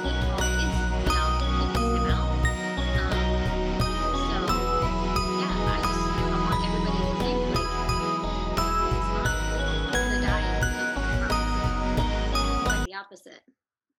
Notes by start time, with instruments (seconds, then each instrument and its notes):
Already playing: overdriven electric guitar D#3 F#3 B3 D#4 A#4, string machine F#3 F#4 D#5, synth bell F#6
0.04 sub bass B1, clean electric guitar C#4
0.22 cajon bass
0.38 sub bass B1, overdriven electric guitar F#3 B3 D#4, clean electric guitar D#4, synth bell F#6, cajon slap
0.42 overdriven electric guitar A#4
0.72 sub bass A#1, cajon bass
1.05 sub bass B1, overdriven electric guitar B2 D#3 F#3, clean electric guitar D#4, cajon bass
1.10 overdriven electric guitar B3 D#4 A#4, synth bell D#6
1.41 clean electric guitar C#4
1.74 sub bass B1, clean electric guitar A#3, synth bell D#6, cajon slap
2.09 sub bass B1, clean electric guitar D#4, cajon bass
2.43 overdriven electric guitar F#3 B3 D#4, synth bell A#6, cajon bass
2.47 overdriven electric guitar A#4
2.77 sub bass B1, clean electric guitar C#4
2.95 cajon bass
3.11 sub bass B1, overdriven electric guitar F#3 B3 D#4, clean electric guitar D#4, cajon slap
3.16 overdriven electric guitar A#4
3.45 sub bass D#1, cajon bass
3.78 sub bass E1, string machine E3 G#4 B4, overdriven electric guitar E3 G#3 B3 D#4, clean electric guitar D#4, synth bell D#6, cajon bass
3.82 overdriven electric guitar G#4
4.14 clean electric guitar C#4
4.48 sub bass E1, clean electric guitar B3, synth bell E6, cajon slap
4.81 sub bass E1, overdriven electric guitar D#4 G#4, clean electric guitar E4, cajon bass
4.86 overdriven electric guitar B3
5.16 overdriven electric guitar G#3 B3 D#4, synth bell D#6, cajon bass
5.20 overdriven electric guitar G#4
5.50 sub bass E1, clean electric guitar D#4
5.67 cajon bass
5.83 sub bass E1, overdriven electric guitar G#3 B3 D#4, clean electric guitar E4, synth bell D#6, cajon slap
5.88 overdriven electric guitar G#4
6.18 sub bass D#1, cajon bass
6.52 sub bass E1, overdriven electric guitar E3 G#3 B3 D#4 G#4, clean electric guitar D#4, synth bell B5, cajon bass
6.87 clean electric guitar C#4
7.03 cajon bass
7.20 sub bass E1, clean electric guitar B3, cajon slap
7.54 sub bass E1, overdriven electric guitar D#4 G#4, clean electric guitar E4, synth bell D#6, cajon bass
7.59 overdriven electric guitar B3
7.89 overdriven electric guitar G#3 B3 D#4, synth bell D#6, cajon bass
7.93 overdriven electric guitar G#4
8.23 sub bass E1, clean electric guitar D#4
8.56 sub bass E1, overdriven electric guitar G#3 B3 D#4, clean electric guitar E4, synth bell E6, cajon slap
8.61 overdriven electric guitar G#4
8.91 sub bass F#1, cajon bass
9.25 sub bass G#1, overdriven electric guitar G#2 D#3 F#3 B3 D#4 A#4, string machine B3 G#4 A#4 F#5, clean electric guitar D#4, synth bell F#6, cajon bass
9.59 clean electric guitar C#4
9.93 sub bass G#1, clean electric guitar B3, synth bell G#6, cajon slap
10.26 sub bass G#1, overdriven electric guitar F#3 B3 D#4 A#4, clean electric guitar D#4, cajon bass
10.60 overdriven electric guitar F#3 B3 D#4, synth bell F#6, cajon bass
10.65 overdriven electric guitar A#4
10.96 sub bass G#1, clean electric guitar C#4
11.13 cajon bass
11.29 sub bass G#1, overdriven electric guitar F#3 B3 D#4, clean electric guitar D#4, synth bell D#6, cajon slap
11.34 overdriven electric guitar A#4
11.64 sub bass F#1, cajon bass
11.97 sub bass G#1, overdriven electric guitar G#2 D#3 F#3 B3 D#4 A#4, clean electric guitar D#4, cajon bass
12.32 clean electric guitar C#4, synth bell D#6
12.66 sub bass G#1, clean electric guitar B3, cajon slap
12.70 synth bell F#6